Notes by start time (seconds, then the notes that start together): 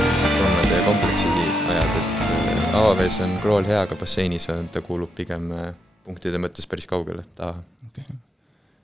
Already playing: E1 G2 D3 G3 B3 D4 G4 A#4
0.24 D2 A3 D4 G4 B4 D5, closed hi-hat
0.63 D4 G4 B4 F5, kick, snare, closed hi-hat
1.02 G1 A3 D4 G4 B4 A#5, closed hi-hat
1.42 D4 G4 B4 A5, closed hi-hat
1.80 A1 A2 E3 A3 C#4 A4, kick, closed hi-hat
1.84 E4
2.19 G1 A3 C#4 A4 F5, closed hi-hat
2.59 E2 A3 C#4 A4, closed hi-hat
2.98 A3 C#4 A4 G5, kick, snare, closed hi-hat
3.37 A1 A3 C#4 A4 F5, closed hi-hat
3.78 A3 C#4 A4 C5, closed hi-hat
4.17 A1 A2 E3 A3 C#4 E4 A4 F5, kick, closed hi-hat
4.56 G1 A3 C#4 E4 A4 C#5, closed hi-hat
4.95 E2 A3 C#4 E4 A4, closed hi-hat
5.34 A3 C#4 E4 A4, kick, cross-stick, closed hi-hat
5.73 A1 A3 C#4 E4 A4, closed hi-hat
6.13 A3 C#4 E4 A4, snare
6.36 floor tom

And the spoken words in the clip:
konnade ja kompleksi ajad, et äh, avavees on krool hea, aga basseinis on, ta kuulub pigem äh, punktide mõttes päris kaugele taha okay..